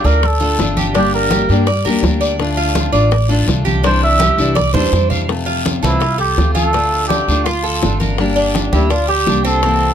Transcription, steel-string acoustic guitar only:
0.04 A3 D4 F4
0.23 muted steel-string acoustic guitar stroke
0.40 A3 D4 F4
0.58 D3 A3 D4 F4
0.95 D3 G3 A#3 D4 G4
1.31 G3 A#3 D4 G4
1.50 G3 A#3 D4 G4
1.69 muted steel-string acoustic guitar stroke
1.86 G3 A#3 D4 G4
2.03 G3 A#3 D4 G4
2.39 D3 A3 D4 F4
2.75 D3 A3 D4 F4
2.92 A3 D4 F4
3.11 muted steel-string acoustic guitar stroke
3.29 A3 D4 F4
3.47 D3 A3 D4 F4
3.84 C3 E3 G3 D4 E4
4.20 E3 G3 D4 E4
4.39 E3 G3 D4 E4
4.58 muted steel-string acoustic guitar stroke
4.74 E3 G3 D4 E4
4.92 E3 G3 D4 E4
5.28 C3 A3 C4 F4
5.82 E3 A3 C4 F4
6.02 muted steel-string acoustic guitar stroke
6.38 A3 C4 F4
6.74 D3 A3 D4 F4
7.29 A3 D4 F4
7.47 muted steel-string acoustic guitar stroke
7.82 D3 A3 D4 F4
8.19 D3 G3 A#3 D4 G4
8.73 G3 A#3 D4 G4
8.91 muted steel-string acoustic guitar stroke
9.27 G3 A#3 D4 G4
9.63 C3 E3 A#3 C4 E4

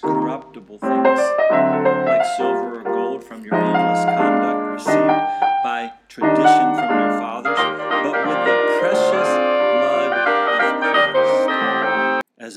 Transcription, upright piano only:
0.03 C3 D#3 A#3
0.82 A2 G3 C4
1.05 C5
1.18 D5
1.38 D#5
1.50 D3 F#3 C4 E5
1.73 A4
1.85 C5
2.06 E5
2.20 F5
2.39 G3 A#3 F4
2.85 G3 A#3 F4
3.51 F3 G#3 D#4 D#5
3.74 F5
4.08 F5
4.18 A#2 G#3 D4
4.85 D#3 G3 D4 D#5
5.09 G5
5.42 G5
6.21 D#3 G3 D4 D#5
6.44 F#5
6.78 F5
6.88 A#2 G#3 D4
7.57 D#2
7.89 G3 D4 D#4 F4
8.24 A#1
8.57 G3 D4 D#4 F4
8.92 D2
9.25 C4 D4 F4
9.60 G2
9.92 G3 B3 F4
10.27 C2
10.60 A#3 C4 D4 D#4
10.95 G1
11.28 A#3 C4 D4 D#4
11.61 A1 A2
11.94 A3 C4 G4

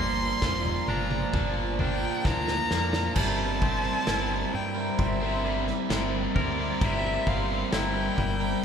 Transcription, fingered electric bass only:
Already playing: G1
0.42 F1
0.88 G1
1.34 G1
2.25 D2
2.71 F2
3.16 G1
4.08 G1
4.54 G2
4.99 G1
5.90 G1
6.36 D2
6.81 G1
7.27 G1
7.73 G1
8.18 G1

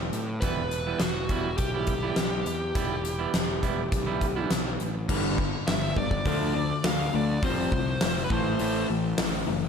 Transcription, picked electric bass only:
0.12 A2
0.43 E1
1.01 E1
1.30 E1
1.59 B1
2.18 B1
2.46 E2
2.75 E1
3.35 E1
3.63 E1
3.92 B1
4.51 B1
4.81 A1
5.09 G1
5.68 G1
5.97 G1
6.26 D2
6.85 D2
7.14 D2
7.43 F1
7.72 C2
8.02 F1
8.30 A1
8.61 A1
8.90 A1
9.19 A1
9.48 F#1

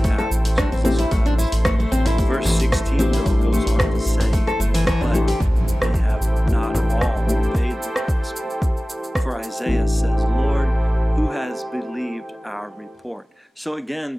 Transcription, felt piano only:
Already playing: E3 A3 D4 G4
0.84 E3 A3 D4 G4
2.16 E3 A3 D4
2.21 G4
2.98 E3 A3 D4 G4
3.25 E3 A3 D4 G4
3.52 E3 A3 D4 G4
3.78 E3 A3 D4
3.82 G4
5.12 E3 A3 D4 G4
6.46 E3 A3 D4 G4
7.27 E3 A3 D4 G4
9.66 E3 A3
9.70 D4 G4

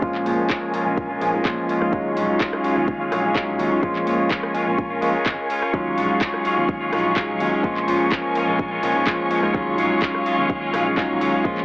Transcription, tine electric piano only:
0.01 F3 G#3 A#3 C#4 F4
1.45 F3 G#3 A#3 C#4 F4
1.92 F#3 G#3 C#4 D#4 F4
3.35 F#3 G#3 C#4 D#4 F4
3.83 F3 G#3 A#3 C#4 F4
5.02 F3 G#3 A#3 C#4 F4
5.73 F#3 G#3 C#4 D#4 F4
7.16 F#3 G#3 C#4 D#4 F4
7.63 F3 G#3 A#3 C#4 F4
9.07 F3 G#3 A#3 C#4 F4
9.54 F#3 G#3 C#4 D#4 F4
10.97 F#3 G#3 C#4 D#4 F4
11.44 F3 G#3 A#3 C#4 F4

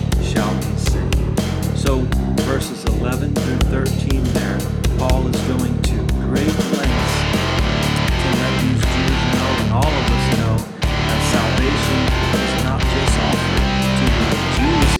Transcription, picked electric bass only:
0.12 F1
0.38 C2
0.62 D1
0.87 F1
1.12 D1
1.38 F1
1.62 D1
1.87 D1
2.12 C2
2.36 D1
2.87 D1
3.61 D1
4.10 F1
4.36 C2
4.62 D1
4.84 F1
5.10 D1
5.36 F1
5.60 D1
5.84 D1
6.09 C2
6.35 D1
6.85 D1
7.34 F1
7.58 D1
8.33 C2
8.58 D1
8.83 F1
9.08 D1
9.33 F1
9.57 D1
9.83 D1
10.08 C2
10.33 D1
10.83 D1
11.33 F1
11.58 D1
12.08 F1
12.32 C2
12.57 D1
12.82 F1
13.08 D1
13.32 F1
13.57 C2
14.08 D1
14.31 F1
14.57 D1
14.82 D1

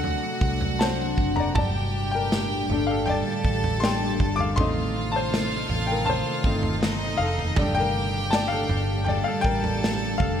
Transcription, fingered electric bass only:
Already playing: D2
0.41 C2
1.18 F#1
1.55 G1
2.69 G1
3.44 A1
4.20 G1
4.58 A1
5.69 A1
6.44 G1
7.19 F1
7.57 G1
8.69 G1
9.44 A1
10.20 F1

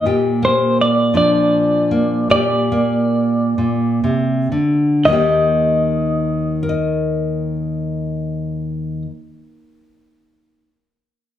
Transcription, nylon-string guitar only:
Already playing: A#3
0.06 A#2 G4
0.42 A#3
1.14 F3 D4
1.91 A#3
2.30 A#2 G4
2.72 A#3
3.58 A#2
4.04 C3
4.52 D3
5.04 D#2 D#3 A#3
5.10 D#4 G4
6.63 A#4
6.69 D#5

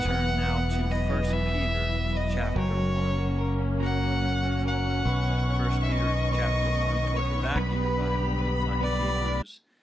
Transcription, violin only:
Already playing: F#5
0.91 D#5
1.33 E5
2.17 D#5
2.58 C#5
3.84 F#5
4.67 F#5
5.83 E5
5.92 D#5
6.33 D#5
7.16 C#5
7.59 B4
8.83 D5

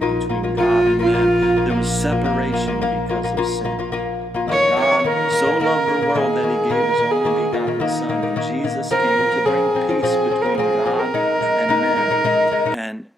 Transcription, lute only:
0.01 A#3 F4
0.29 A#3 F4
0.43 A#3 F4
0.57 A#3 F4
0.86 A#3 F4
0.99 A#3 F4
1.14 A#3 F4
1.42 A#3 F4
1.56 A#3 F4
1.70 A#3 F4
2.12 A#3 F4
2.24 A#3 F4
2.52 A#3 F4
2.67 A#3 F4
2.82 A#3 F4
3.09 A#3 F4
3.24 A#3 F4
3.37 A#3 F4
3.65 A#3 F4
3.79 A#3 F4
3.92 A#3 F4
4.34 A#3 F4
4.48 D#3 A#3
4.77 D#3 A#3
5.04 D#3 A#3
5.31 D#3 A#3
5.46 D#3 A#3
5.60 D#3 A#3
5.87 D#3 A#3
6.01 D#3 A#3
6.15 D#3 A#3
6.43 D#3 A#3
6.70 D#3 A#3
6.98 D#3 A#3
7.25 D#3 A#3
7.53 D#3 A#3
7.67 D#3 A#3
7.80 D#3 A#3
8.09 D#3 A#3
8.22 D#3 A#3
8.36 D#3 A#3
8.64 D#3 A#3
8.91 F3 C4
9.18 F3 C4
9.46 F3 C4
9.75 F3 C4
9.89 F3 C4
10.03 F3 C4
10.30 F3 C4
10.44 F3 C4
10.58 F3 C4
10.85 F3 C4
11.14 G#3 D#4
11.41 G#3 D#4
11.69 G#3 D#4
11.96 G#3 D#4
12.10 G#3 D#4
12.24 G#3 D#4
12.51 G#3 D#4
12.65 G#3 D#4

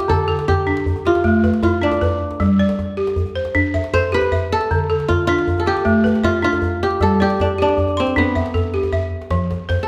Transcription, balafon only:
Already playing: E5
0.08 D3
0.28 A4
0.67 D4
1.05 G4
1.24 A3
1.44 B4
1.63 E4
1.82 D4
2.01 B4
2.40 G3
2.59 D5
2.97 G4
3.36 C5
3.55 D4
3.74 E5
3.94 A4
4.12 G4
4.32 E5
4.71 D3
4.90 A4
5.29 D4
5.66 G4
5.85 A3
6.04 B4
6.24 E5
6.42 D4
7.01 G3
7.20 D5
7.58 G4
7.97 C6
8.16 D4
8.35 E5
8.54 A4
8.74 G4
8.93 E5
9.31 F3
9.69 C5

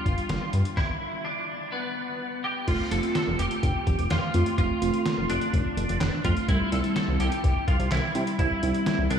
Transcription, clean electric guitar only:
Already playing: F4
0.77 E4
1.25 D4
1.72 B3
2.44 G4
2.68 F4
2.92 A4
3.15 A4
3.39 G4
4.11 F4
4.58 F4
5.30 D4
6.25 F4
6.49 E4
6.72 A4
6.96 A4
7.20 G4
7.68 F4
7.92 E4
8.39 E4
9.10 D4

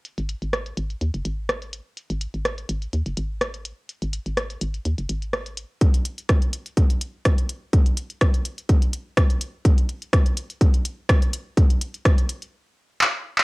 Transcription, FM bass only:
0.18 G#1
0.42 G#1
0.77 G#1
1.01 D#2
1.14 F#1
1.25 G#1
2.10 G#1
2.34 G#1
2.69 G#1
2.93 D#2
3.06 F#1
3.17 G#1
4.02 G#1
4.26 G#1
4.61 G#1
4.85 D#2
4.98 F#1
5.09 G#1

